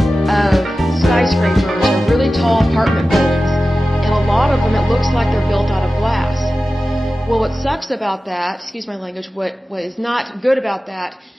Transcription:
Already playing: G4
0.00 D#2 D#3 A#3 D#4 G4 C5 D5, muted clean electric guitar stroke, kick, closed hi-hat
0.08 D5
0.13 muted clean electric guitar stroke
0.25 D2, open hi-hat
0.39 muted clean electric guitar stroke
0.52 muted clean electric guitar stroke, kick, snare, closed hi-hat
0.65 D4 G4 A#4
0.78 E2 D4 G4 A#4, open hi-hat
0.91 muted clean electric guitar stroke
1.02 F2 F3 C4 D#4 G#4 C5 D#5, kick, closed hi-hat
1.17 muted clean electric guitar stroke
1.30 F2, muted clean electric guitar stroke, open hi-hat
1.43 D#4 G#4 C5
1.55 muted clean electric guitar stroke, kick, snare, closed hi-hat
1.69 D#4 G#4 D5
1.82 G#2 C4 D#4 G#4 C5 D#5, open hi-hat
1.95 muted clean electric guitar stroke
2.07 D#2 D#3 A#3 C#4 G4, muted clean electric guitar stroke, kick, closed hi-hat
2.22 muted clean electric guitar stroke
2.34 F2, open hi-hat
2.48 muted clean electric guitar stroke
2.60 D#2, muted clean electric guitar stroke, kick, snare
2.73 muted clean electric guitar stroke, high tom
2.86 E2 C#4 G4 A#4, mid tom
3.00 muted clean electric guitar stroke, floor tom
3.10 F1 F3 C4 D#4 G#4 D#5, splash
3.14 G#4 C5, snare

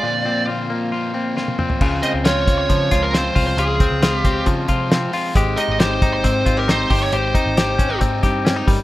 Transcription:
Already playing: F4 D5
0.04 A#2 D3 F3 A#3 C4 F4
0.25 F3 A#3 C4 F4
0.48 A#2 D3 F3 A#3 C4 F4
0.70 F3 A#3 C4 F4
0.92 F3 A#3 C4 F4
1.14 F3 A#3 C4 F4
1.35 A#2 D3 F3 A#3 C4 F4, snare
1.48 high tom
1.58 F3 A#3 C4 F4, mid tom
1.70 floor tom
1.81 C#2 C#3 F3 G#3 C4 F4, kick, crash
2.03 G#3 C4 F4 D#5, closed hi-hat
2.14 C#2
2.25 F3 G#3 C4 F4 C#5, snare, closed hi-hat
2.47 G#3 C4 F4, kick, closed hi-hat
2.58 C#5
2.69 C#3 F3 G#3 C4 F4, kick, closed hi-hat
2.91 C#2 G#3 C4 F4, kick, snare, closed hi-hat
3.03 A#4
3.12 F3 G#3 C4 F4 C5, snare, closed hi-hat
3.36 C2 G#3 C4 F4, kick, open hi-hat
3.47 C5
3.57 C#2 C#3 F3 G#3 C4 F4 G#4, closed hi-hat
3.80 G#3 C4 F4, kick, closed hi-hat
3.91 C#2
4.01 F3 G#3 C4 F4, snare, closed hi-hat
4.16 G4
4.24 G#3 C4 F4, kick, closed hi-hat
4.46 C#3 F3 G#3 C4 F4, kick, closed hi-hat
4.68 C3 G#3 C4 F4, kick, closed hi-hat
4.88 F3 G#3 C4 F4, snare, closed hi-hat
5.12 G#3 C4 F4, open hi-hat
5.34 G#1 G#3 C4 D#4 G4, kick, closed hi-hat
5.57 C4 D#4 G4 D#5, closed hi-hat
5.68 G#1
5.79 G#3 C4 D#4 G4 C5, snare, closed hi-hat
6.01 C4 D#4 G4, kick, closed hi-hat
6.14 C5
6.24 G#2 G#3 C4 D#4 G4, kick, closed hi-hat
6.46 G#1 C4 D#4 F4 G4, kick, closed hi-hat
6.57 G4 A#4
6.67 G#3 C4 D#4 G4 C5, snare, closed hi-hat
6.90 G1 C4 D#4 G4, kick, open hi-hat
7.03 C#5
7.12 G#1 G#3 C4 D#4 G4 C5, closed hi-hat
7.34 C4 D#4 G4, kick, closed hi-hat
7.46 G#1
7.57 G#3 C4 D#4 G4, snare, closed hi-hat
7.78 C4 C#4 D#4 G4, kick, closed hi-hat
7.90 D#4
8.01 G#2 G#3 C4 D#4 G4, kick, closed hi-hat
8.23 G2 C4 D#4 G4, kick, snare, closed hi-hat
8.45 G#3 C4 C#4 D#4 G4, snare, closed hi-hat
8.56 D#4
8.67 G1 G3 C#4 D#4 A#4, kick, open hi-hat

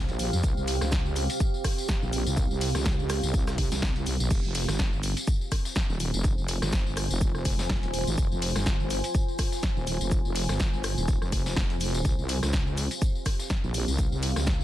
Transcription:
Already playing: C4 G4 F5
0.09 A#1, closed hi-hat, tambourine
0.19 open hi-hat, shaker
0.33 F2, tambourine
0.44 C2, kick, tambourine, shaker
0.57 C2, tambourine
0.68 open hi-hat, shaker
0.81 C#2, cross-stick, snare, tambourine
0.92 kick, snare, tambourine, shaker
1.06 tambourine
1.16 open hi-hat, shaker
1.30 closed hi-hat, tambourine
1.40 kick, tambourine, shaker
1.54 tambourine
1.64 kick, cross-stick, open hi-hat, shaker
1.78 tambourine
1.89 kick, snare, shaker
2.02 A#1, tambourine
2.13 open hi-hat, shaker
2.26 C2, tambourine
2.37 kick, tambourine, shaker
2.51 C2, tambourine
2.61 open hi-hat, shaker
2.75 C#2, cross-stick, snare, tambourine
2.85 kick, snare, shaker
2.99 tambourine
3.10 cross-stick, snare, open hi-hat, shaker
3.23 C2, tambourine
3.34 kick, tambourine, shaker
3.47 cross-stick, snare, tambourine, shaker
3.58 kick, open hi-hat
3.72 C2, snare, tambourine, shaker
3.82 kick, snare, open hi-hat
3.96 closed hi-hat, tambourine
4.06 C2, open hi-hat, shaker
4.20 A#1, tambourine
4.31 F1 F4 C5 G#5, kick, tambourine, crash, shaker
4.44 F1, tambourine
4.55 open hi-hat, shaker
4.68 G1, cross-stick, snare, tambourine
4.79 kick, snare, shaker
4.93 tambourine
5.03 open hi-hat, shaker
5.17 closed hi-hat, tambourine
5.27 kick, tambourine, shaker
5.41 tambourine
5.52 kick, cross-stick, open hi-hat, shaker
5.65 snare, tambourine
5.76 kick, snare, tambourine, shaker
5.89 D#1, tambourine
6.00 open hi-hat, shaker
6.14 F1, tambourine
6.24 kick, tambourine, shaker
6.38 F1, tambourine
6.48 open hi-hat, shaker
6.62 G1, cross-stick, snare, tambourine
6.73 kick, snare, shaker
6.86 tambourine
6.97 cross-stick, open hi-hat, shaker
7.10 F1, tambourine
7.21 kick, tambourine, shaker
7.35 cross-stick, tambourine
7.45 F1, kick, open hi-hat, shaker
7.59 snare, tambourine
7.69 kick, snare, open hi-hat
7.83 D#1, closed hi-hat, tambourine
7.94 open hi-hat, shaker
8.07 G#1, tambourine
8.18 F1, kick, tambourine, shaker
8.31 F1, tambourine
8.42 open hi-hat, shaker
8.56 G1, cross-stick, snare, tambourine
8.66 kick, snare, tambourine, shaker
8.80 tambourine
8.90 open hi-hat, shaker
9.04 closed hi-hat, tambourine
9.15 kick, tambourine, shaker
9.28 tambourine
9.39 kick, cross-stick, open hi-hat, shaker
9.52 snare, tambourine
9.63 kick, snare, shaker
9.76 D#1, tambourine
9.87 open hi-hat, shaker
10.01 F1, tambourine
10.11 kick, tambourine, shaker
10.25 F1, tambourine
10.36 open hi-hat, shaker
10.49 G1, cross-stick, snare, tambourine
10.60 kick, snare, tambourine, shaker
10.73 tambourine
10.84 cross-stick, open hi-hat, shaker
10.97 D#1, tambourine
11.08 kick, tambourine, shaker
11.22 F1, cross-stick, tambourine
11.32 kick, open hi-hat, shaker
11.46 snare, tambourine
11.56 F1, kick, snare, open hi-hat
11.70 closed hi-hat, tambourine
11.81 open hi-hat, shaker
11.94 tambourine
12.05 C2 C4 G4 F5, kick, tambourine, shaker
12.18 C2, tambourine
12.29 open hi-hat, shaker
12.43 C#2, cross-stick, snare, tambourine
12.53 kick, snare, shaker
12.67 tambourine
12.77 open hi-hat, shaker
12.91 closed hi-hat, tambourine
13.02 kick, tambourine, shaker
13.15 tambourine
13.26 kick, cross-stick, open hi-hat, shaker
13.39 snare, tambourine
13.50 kick, snare, shaker
13.64 A#1, tambourine
13.74 open hi-hat, shaker
13.88 C2, tambourine
13.98 kick, tambourine, shaker
14.12 C2, tambourine
14.23 open hi-hat, shaker
14.36 C#2, cross-stick, snare, tambourine
14.47 kick, snare, shaker

